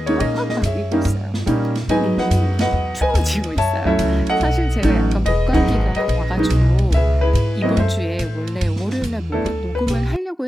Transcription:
Already playing: upright bass D#2, grand piano G#4 B4
0.06 grand piano G#3 A#3 C#4 D#4 C#5, ride
0.20 upright bass A#2, grand piano G#4 D#5, ride
0.35 snare
0.49 grand piano D#5, snare
0.62 upright bass F#2, grand piano E5, hi-hat pedal, ride
0.66 grand piano G#4 C#5
0.91 grand piano G3 A#3 C#4 D#4, ride
1.05 upright bass G2, ride
1.34 snare
1.46 upright bass A#2, grand piano G3 A#3 C#4 D#4, hi-hat pedal, ride
1.75 snare, ride
1.88 upright bass G#2, grand piano F#3 G#3 B3 D#4 B4 D#5 G#5, ride
2.17 grand piano B4 D#5 F#5, muted upright bass stroke, snare
2.30 upright bass F#2, hi-hat pedal, ride
2.59 grand piano B4 D#5 F#5, snare, ride
2.72 upright bass E2
3.01 grand piano B4 D#5 G#5, muted upright bass stroke, kick
3.14 upright bass D#2, hi-hat pedal, ride
3.44 ride
3.56 upright bass F#2, grand piano C#5 E5 A5, ride
3.85 grand piano F#3 A3 C#4 E4 A4 C#5 E5, kick
3.99 upright bass C#2, hi-hat pedal, ride
4.27 grand piano A4 D#5 F#5, muted upright bass stroke, ride
4.40 upright bass B1, ride
4.82 upright bass A1, grand piano F#3 A3 C#4 D#4, hi-hat pedal, ride
5.11 ride
5.24 upright bass E1, grand piano G#4 B4 D#5, ride
5.53 grand piano F#3 G#3 B3 D#4 B4 D#5 F#5, kick, crash
5.66 upright bass G#1, hi-hat pedal
5.95 grand piano G#4 B4 D#5, muted upright bass stroke, ride
6.08 upright bass A#1, ride
6.37 grand piano F#3 G#3 B3 D#4
6.49 upright bass B1, hi-hat pedal, ride
6.79 ride
6.91 upright bass C#2, grand piano E5, ride
6.96 grand piano G#4 B4
7.21 grand piano E4 G#4 B4
7.33 upright bass G#2, hi-hat pedal, ride
7.62 grand piano F#3 B3 C4 E4 D#5
7.77 upright bass F#2, grand piano A4 C5 E5, ride
8.19 upright bass A2, hi-hat pedal, ride
8.47 ride
8.61 upright bass G2, ride
8.76 snare
8.90 snare
9.02 upright bass E2, hi-hat pedal, ride
9.32 grand piano A3 B3 D4 E4 A4
9.45 upright bass D2, ride
9.75 grand piano B4
9.87 upright bass B1, grand piano G4, hi-hat pedal, ride

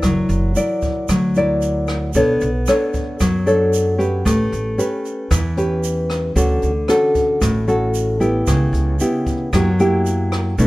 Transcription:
Already playing: nylon-string guitar E4 A#4 D5
0.03 upright bass F#1, nylon-string guitar F#3, kick, cross-stick, closed hi-hat, shaker
0.29 upright bass F#1, closed hi-hat, shaker
0.56 nylon-string guitar E4 A#4 D5, closed hi-hat, shaker
0.82 kick, closed hi-hat, shaker
1.08 upright bass D2, nylon-string guitar F#3, kick, cross-stick, closed hi-hat, shaker
1.35 nylon-string guitar E4 A#4 D5, closed hi-hat, shaker
1.62 closed hi-hat, shaker
1.87 cross-stick, closed hi-hat, shaker
2.14 upright bass B1, nylon-string guitar B3 D4 A4 C#5, kick, closed hi-hat, shaker
2.41 upright bass B1, closed hi-hat, shaker
2.66 nylon-string guitar D4 A4 C#5, cross-stick, closed hi-hat, shaker
2.94 kick, closed hi-hat, shaker
3.20 upright bass F#2, nylon-string guitar F#3, kick, cross-stick, closed hi-hat, shaker
3.46 nylon-string guitar D4 A4 C#5, closed hi-hat, shaker
3.73 closed hi-hat, shaker
3.98 nylon-string guitar C#4 G4 B4, closed hi-hat, shaker
4.25 upright bass A1, nylon-string guitar A3, kick, cross-stick, closed hi-hat, shaker
4.52 upright bass A1, closed hi-hat, shaker
4.78 nylon-string guitar C#4 G4 B4, closed hi-hat, shaker
5.05 closed hi-hat, shaker
5.31 upright bass E2, nylon-string guitar E3, kick, cross-stick, closed hi-hat, shaker
5.57 nylon-string guitar C#4 G4 B4, closed hi-hat, shaker
5.83 closed hi-hat, shaker
6.10 cross-stick, closed hi-hat, shaker
6.36 upright bass D2, nylon-string guitar D3 C#4 F#4 A4, kick, closed hi-hat, shaker
6.62 upright bass D2, closed hi-hat, shaker
6.88 nylon-string guitar C#4 F#4 A4, cross-stick, closed hi-hat, shaker
7.15 kick, closed hi-hat, shaker
7.41 upright bass A1, nylon-string guitar A2, kick, cross-stick, closed hi-hat, shaker
7.68 nylon-string guitar C#4 F#4 A4, closed hi-hat, shaker
7.94 closed hi-hat, shaker
8.20 nylon-string guitar B3 E4 G4, closed hi-hat, shaker
8.47 upright bass C#2, nylon-string guitar C#3, kick, cross-stick, closed hi-hat, shaker
8.73 upright bass C#2, closed hi-hat, shaker
9.00 nylon-string guitar B3 E4 G4, closed hi-hat, shaker
9.26 kick, closed hi-hat, shaker
9.53 upright bass F#2, nylon-string guitar F#3 A#3 E4 G4, kick, cross-stick, closed hi-hat, shaker
9.79 nylon-string guitar A#3 E4 G4, closed hi-hat, shaker
10.06 closed hi-hat, shaker
10.32 cross-stick, closed hi-hat, shaker
10.58 upright bass B1, nylon-string guitar B2 A3 D4 E4, kick, closed hi-hat, shaker

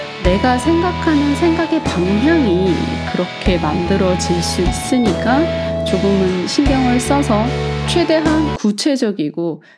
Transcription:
Already playing: distorted electric guitar D2 A2, harmonium D3 A3 F#4
0.04 distorted electric guitar D3 A3 F#4
0.24 distorted electric guitar E2 B2 E3 G#3 B3 E4, fingered electric bass E2, harmonium F#3 G#3 E4, felt piano E5, overdriven electric guitar B5, kick, open hi-hat
0.65 fingered electric bass E2
0.85 distorted electric guitar E3 G#3 B3 E4
1.04 distorted electric guitar E2 B2 E3 G#3 B3 E4, felt piano C#5, open hi-hat
1.26 distorted electric guitar E3 G#3 B3 E4
1.46 overdriven electric guitar A5
1.65 muted distorted electric guitar stroke
1.85 fingered electric bass E2, overdriven electric guitar G#5, snare, open hi-hat
2.06 distorted electric guitar E3 G#3 B3 E4
2.25 distorted electric guitar E3 G#3 B3 E4, felt piano B4
2.46 muted distorted electric guitar stroke
2.66 distorted electric guitar E2 B2 E3 G#3 B3 E4, open hi-hat
3.05 distorted electric guitar E3 G#3 B3 E4, overdriven electric guitar F#5
3.26 distorted electric guitar E3 G#3 B3 E4
3.45 fingered electric bass E2, distorted electric guitar A2 E3 A3 C#4 E4 A4, harmonium A3 C#4, felt piano C#5, overdriven electric guitar G#5, kick, open hi-hat
3.86 fingered electric bass E2, felt piano D6
4.06 distorted electric guitar A3 C#4 E4 A4
4.26 distorted electric guitar A2 E3 A3 C#4 E4 A4, felt piano C#5, open hi-hat
4.47 distorted electric guitar A3 C#4 E4 A4
4.66 overdriven electric guitar F#5, kick
4.88 muted distorted electric guitar stroke
5.06 fingered electric bass E2, felt piano B4, overdriven electric guitar E5, snare, open hi-hat
5.27 distorted electric guitar A3 C#4 E4 A4
5.46 distorted electric guitar A3 C#4 E4 A4, felt piano A4
5.67 muted distorted electric guitar stroke
5.86 distorted electric guitar A2 E3 A3 C#4 E4 A4, open hi-hat
6.26 distorted electric guitar A3 C#4 E4 A4, snare
6.47 distorted electric guitar A3 C#4 E4 A4
6.66 fingered electric bass D2, distorted electric guitar D2 A2 D3 A3 F#4, harmonium D3 F#4, felt piano D5, overdriven electric guitar F#5, kick, crash
7.06 fingered electric bass D2
7.27 distorted electric guitar D3 A3 F#4
7.46 distorted electric guitar D2 A2 D3 A3 F#4, felt piano B4, open hi-hat
7.67 distorted electric guitar D3 A3 F#4
7.87 overdriven electric guitar A5
8.07 muted distorted electric guitar stroke
8.25 fingered electric bass D2, overdriven electric guitar B5, snare, open hi-hat
8.47 distorted electric guitar D3 A3 F#4

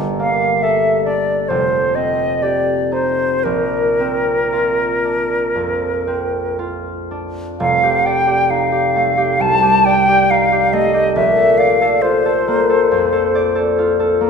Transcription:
Already playing: harp G1 A3
0.19 harp A#3, flute F5
0.62 harp A4, flute E5
1.05 harp D4, flute D5
1.49 harp F1, flute C5
1.95 harp C4, flute D#5
2.42 harp G4, flute D5
2.92 harp D#4, flute C5
3.44 harp A#1, flute A#4
3.99 harp C4
4.52 harp F4
5.05 harp D4
5.55 harp F2
6.07 harp C4
6.59 harp F4
7.11 harp D4
7.60 harp F1, flute F5
7.83 harp G4
8.06 harp D5, flute G5
8.27 harp G4
8.50 harp D#4, flute F5
8.72 harp G4
8.96 harp A3
9.17 harp G4
9.40 harp C2, flute A5
9.62 harp G4
9.85 harp D5, flute G5
10.09 harp G4
10.30 harp D#4, flute F5
10.52 harp G4
10.73 harp A3, flute D#5
10.94 harp G4
11.15 harp A#1, flute E5
11.37 harp A4
11.58 harp D5, flute F5
11.81 harp A4
12.02 harp F4, flute C5
12.26 harp A4
12.48 harp A#3
12.69 harp A4
12.91 harp F2
13.12 harp A4
13.35 harp D5
13.55 harp A4
13.78 harp F4
14.00 harp A4
14.21 harp A#3

